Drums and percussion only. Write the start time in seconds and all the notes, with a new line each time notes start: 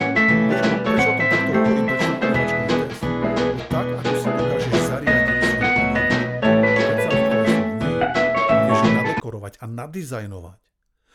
0.15 snare
0.28 brush sweep, kick
0.63 snare, hi-hat pedal
0.84 snare
0.97 brush sweep, kick
1.32 snare, hi-hat pedal
1.66 brush sweep, kick
2.00 snare, hi-hat pedal
2.21 snare
2.34 brush sweep, kick
2.69 snare, hi-hat pedal
2.90 snare
3.03 brush sweep, kick
3.36 snare, hi-hat pedal
3.58 snare
3.70 brush sweep, kick
4.05 snare, hi-hat pedal
4.39 brush sweep, kick
4.60 snare
4.73 snare, hi-hat pedal
5.08 brush sweep, kick
5.42 snare, hi-hat pedal
5.63 snare
5.76 brush sweep, kick
6.10 snare, hi-hat pedal
6.45 brush sweep, kick
6.66 snare
6.79 snare, hi-hat pedal
7.13 brush sweep, kick
7.47 snare, hi-hat pedal
7.81 brush sweep, kick
8.15 snare, hi-hat pedal
8.36 snare
8.49 brush sweep, kick
8.84 snare, hi-hat pedal
9.05 snare